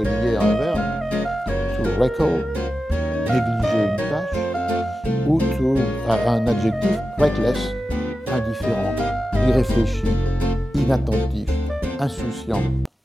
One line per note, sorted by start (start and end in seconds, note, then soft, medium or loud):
0.03 0.61 A#1 medium
0.03 0.25 F3 medium
0.03 0.25 G#3 medium
0.03 0.25 C#4 medium
0.03 0.25 F4 medium
0.03 0.25 A#4 medium
0.03 0.38 C#5 loud
0.27 0.39 C#4 soft
0.27 0.40 F4 soft
0.27 0.40 A#4 medium
0.40 0.51 F3 medium
0.40 0.51 G#3 medium
0.40 0.51 C#4 medium
0.40 0.51 F4 medium
0.40 0.52 A#4 medium
0.40 0.73 D#5 loud
0.74 1.32 F1 medium
0.74 0.96 F3 medium
0.74 0.96 G#3 medium
0.74 0.96 C#4 medium
0.74 0.96 F4 medium
0.74 0.96 A#4 medium
0.74 1.03 F5 loud
1.01 1.24 D#5 loud
1.11 1.22 F3 medium
1.11 1.22 G#3 medium
1.11 1.22 C#4 medium
1.11 1.22 F4 medium
1.11 1.23 A#4 medium
1.25 1.50 F5 loud
1.46 2.04 F#1 medium
1.46 1.67 C#3 medium
1.46 1.67 F3 medium
1.46 1.68 F#3 medium
1.46 1.68 A#3 medium
1.46 1.68 C#4 medium
1.46 1.68 F4 medium
1.46 1.67 F#4 medium
1.46 1.68 A#4 medium
1.46 1.87 C#5 loud
1.68 1.83 A#3 soft
1.68 1.83 C#4 soft
1.68 1.82 F#4 medium
1.84 1.94 C#3 medium
1.84 1.94 F3 medium
1.84 1.94 F#3 medium
1.84 1.94 A#3 medium
1.84 1.95 C#4 medium
1.84 1.95 F4 loud
1.84 1.95 F#4 medium
1.84 1.95 A#4 loud
1.84 2.57 A#4 loud
2.19 2.76 C#2 medium
2.19 2.40 C#3 medium
2.19 2.40 F3 medium
2.19 2.39 F#3 medium
2.19 2.40 A#3 medium
2.19 2.40 C#4 medium
2.19 2.40 F4 medium
2.19 2.41 F#4 medium
2.19 2.40 A#4 medium
2.54 2.66 C#3 medium
2.54 2.66 F3 medium
2.54 2.65 F#3 medium
2.54 2.66 A#3 medium
2.54 2.66 C#4 medium
2.54 2.66 F4 loud
2.54 2.66 F#4 loud
2.54 2.66 A#4 medium
2.54 2.93 C5 medium
2.90 3.47 D#2 medium
2.90 3.12 D#3 medium
2.90 3.12 F#3 medium
2.90 3.12 C#4 medium
2.90 3.12 D#4 medium
2.90 3.10 A#4 medium
2.90 3.26 C#5 loud
3.12 3.26 C#4 soft
3.12 3.26 D#4 medium
3.12 3.25 A#4 soft
3.27 3.37 D#3 medium
3.27 3.37 F#3 medium
3.27 3.38 C#4 medium
3.27 3.38 D#4 medium
3.27 3.38 A#4 medium
3.27 3.61 F5 loud
3.60 4.17 A#1 medium
3.60 3.83 D#3 medium
3.60 3.83 F#3 medium
3.60 3.83 C#4 medium
3.60 3.83 D#4 medium
3.60 3.96 D#5 loud
3.64 3.83 A#4 medium
3.98 4.08 D#3 medium
3.98 4.08 F#3 medium
3.98 4.09 C#4 loud
3.98 4.09 D#4 medium
3.98 4.09 A#4 medium
3.98 4.35 C#5 medium
4.32 4.89 F2 medium
4.32 4.53 F3 medium
4.32 4.54 A3 medium
4.32 4.54 C4 medium
4.32 4.54 F4 medium
4.32 4.54 A4 medium
4.32 4.53 C5 loud
4.54 4.67 C4 soft
4.54 4.67 F4 soft
4.54 4.68 A4 medium
4.54 5.11 F5 loud
4.68 4.79 F3 medium
4.68 4.79 A3 medium
4.68 4.79 C4 medium
4.68 4.79 F4 medium
4.68 4.80 A4 medium
5.04 5.61 C2 medium
5.04 5.25 F3 medium
5.04 5.25 A3 medium
5.04 5.25 C4 medium
5.04 5.25 F4 medium
5.04 5.25 A4 medium
5.39 5.51 F3 medium
5.39 5.50 A3 medium
5.39 5.51 C4 medium
5.39 5.51 F4 medium
5.39 5.51 A4 medium
5.39 5.78 C5 medium
5.75 6.32 A#1 medium
5.75 5.96 F3 medium
5.75 5.97 G#3 medium
5.75 5.97 C#4 medium
5.75 5.97 F4 medium
5.75 5.96 A#4 medium
5.75 6.12 C#5 medium
5.97 6.11 C#4 soft
5.97 6.11 F4 medium
5.97 6.11 A#4 medium
6.11 6.22 F3 medium
6.11 6.23 G#3 medium
6.11 6.23 C#4 medium
6.11 6.23 F4 medium
6.11 6.23 A#4 medium
6.11 6.50 D#5 loud
6.46 7.04 F1 medium
6.46 6.67 F3 medium
6.46 6.68 G#3 medium
6.46 6.68 C#4 medium
6.46 6.68 F4 medium
6.46 6.68 A#4 medium
6.46 6.74 F5 medium
6.73 6.98 D#5 loud
6.82 6.93 F3 medium
6.82 6.93 G#3 medium
6.82 6.94 C#4 medium
6.82 6.94 F4 loud
6.82 6.94 A#4 medium
6.96 7.21 F5 medium
7.17 7.75 G1 medium
7.17 7.39 D3 medium
7.17 7.39 F3 medium
7.17 7.39 B3 medium
7.17 7.40 D4 medium
7.17 7.39 G4 medium
7.17 7.56 D5 loud
7.41 7.54 B3 soft
7.41 7.54 D4 soft
7.41 7.54 G4 medium
7.55 7.65 D3 medium
7.55 7.65 F3 medium
7.55 7.65 B3 medium
7.55 7.65 D4 medium
7.55 7.66 G4 medium
7.55 8.26 B4 medium
7.89 8.47 D2 medium
7.89 8.10 D3 medium
7.89 8.11 F3 medium
7.89 8.11 B3 medium
7.89 8.11 D4 medium
7.89 8.11 G4 medium
8.26 8.37 D3 medium
8.26 8.37 F3 medium
8.26 8.37 B3 medium
8.26 8.38 D4 medium
8.26 8.38 G4 medium
8.26 8.60 C#5 medium
8.60 9.18 G1 medium
8.60 8.82 C3 medium
8.60 8.83 G3 medium
8.60 8.83 A#3 medium
8.60 8.83 D#4 medium
8.60 8.82 G4 medium
8.60 8.95 D#5 medium
8.83 8.97 A#3 soft
8.83 8.97 D#4 soft
8.83 8.97 G4 medium
8.97 9.08 C3 medium
8.97 9.09 G3 medium
8.97 9.09 A#3 medium
8.97 9.09 D#4 medium
8.97 9.09 G4 medium
8.97 9.37 F5 loud
9.32 9.63 G1 medium
9.32 9.53 C3 medium
9.32 9.53 G3 medium
9.32 9.53 A#3 medium
9.32 9.53 D#4 medium
9.32 9.54 G4 medium
9.32 9.60 D#5 loud
9.58 9.95 C5 loud
9.69 9.99 F#1 medium
9.69 9.80 C3 medium
9.69 9.80 G3 medium
9.69 9.80 A#3 loud
9.69 9.80 D#4 medium
9.69 9.80 G4 loud
9.94 11.13 A4 medium
10.03 10.61 F1 medium
10.03 10.25 F3 medium
10.03 10.25 A3 medium
10.03 10.25 C4 medium
10.03 10.25 F4 medium
10.03 10.24 A4 medium
10.26 10.40 C4 soft
10.26 10.40 F4 soft
10.26 10.39 A4 medium
10.40 10.51 F3 medium
10.40 10.51 A3 medium
10.40 10.51 C4 medium
10.40 10.51 F4 medium
10.40 10.52 A4 medium
10.75 11.32 C2 medium
10.75 10.97 F3 medium
10.75 10.97 A3 medium
10.75 10.97 C4 medium
10.75 10.97 F4 medium
10.75 10.97 A4 medium
11.12 11.22 F3 medium
11.12 11.23 A3 medium
11.12 11.23 C4 medium
11.12 11.23 F4 medium
11.12 11.23 A4 medium
11.47 11.82 D2 medium
11.47 11.68 D3 medium
11.47 11.68 F3 medium
11.47 11.68 C4 medium
11.47 11.68 D4 medium
11.47 11.68 A4 medium
11.70 11.85 D5 medium
11.82 12.17 E2 medium
11.82 11.94 D3 medium
11.82 11.94 F3 medium
11.82 11.94 C4 medium
11.82 11.94 D4 medium
11.82 11.94 A4 medium
11.82 12.05 C5 medium
12.06 12.51 A4 medium
12.17 12.53 D2 medium
12.17 12.39 D3 medium
12.17 12.39 F3 medium
12.17 12.39 C4 medium
12.17 12.39 D4 medium
12.17 12.39 A4 medium
12.53 12.86 C2 medium
12.53 12.65 D3 medium
12.53 12.65 F3 medium
12.53 12.65 C4 medium
12.53 12.65 D4 medium
12.53 12.65 A4 medium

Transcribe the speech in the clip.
lier à un verbe, to reckle, négliger une tâche, ou tout, un adjectif reckless, indifférent, irréfléchi, inattentif, insouciant,